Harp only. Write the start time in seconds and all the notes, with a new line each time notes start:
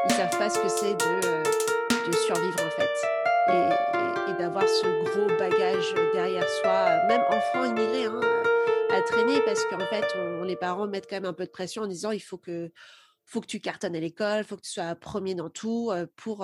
Already playing: G4 A4 C#5 F5
0.10 D5
0.32 F4
0.55 A4
1.00 A#4
1.22 A#4
1.45 A4
1.67 A#4
1.90 A#4
2.12 A4
2.35 A#4
2.58 D5
2.80 D5
3.03 E5
3.25 F5
3.48 C#5
3.71 D5
3.93 F4
4.16 G4
4.61 A4
4.83 A4
5.06 G4
5.29 A4
5.51 A4
5.73 G4
5.96 A4
6.41 D5
6.64 E5
6.86 F5
7.09 C#5
7.31 D5
7.54 F4
7.76 A4
8.22 A#4
8.44 A#4
8.67 A4
8.89 A#4
9.12 A#4
9.35 A4
9.57 A#4
9.80 D5
10.02 D5